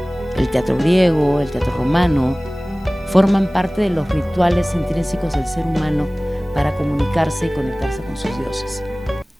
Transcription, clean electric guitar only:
Already playing: B4
0.38 A4
0.79 G#4
1.61 B4
2.87 D5
4.11 C#5
4.52 D5
5.34 F#5
5.75 B4
6.58 C#5
7.00 B4
7.41 A4
7.83 G4
8.26 B4
9.09 C#5

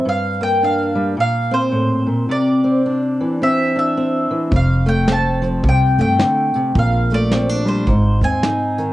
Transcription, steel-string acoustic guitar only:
0.05 G2
0.41 A#3
0.63 D4
0.95 G3
1.17 A#2
1.51 C4
1.72 A2
2.07 A#2
2.29 C3
2.64 C4
2.86 D4
3.21 E3
3.42 C4
3.76 D4
3.97 C4
4.31 E3
4.51 F2
4.86 A3
5.08 C4
5.42 F3
5.63 C3
5.99 A3
6.18 D3
6.55 C3
6.76 A#2
7.12 A3
7.32 C4
7.49 D4
7.65 G3
7.88 G#2
8.23 C4
8.44 D#4
8.78 D#3

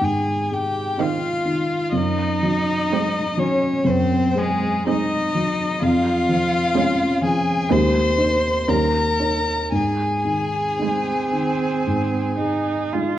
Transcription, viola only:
1.00 C4
2.93 C4
4.87 C4
6.78 C#4
7.71 C4
8.68 C#4
10.80 C4
12.38 D#4
12.93 F4

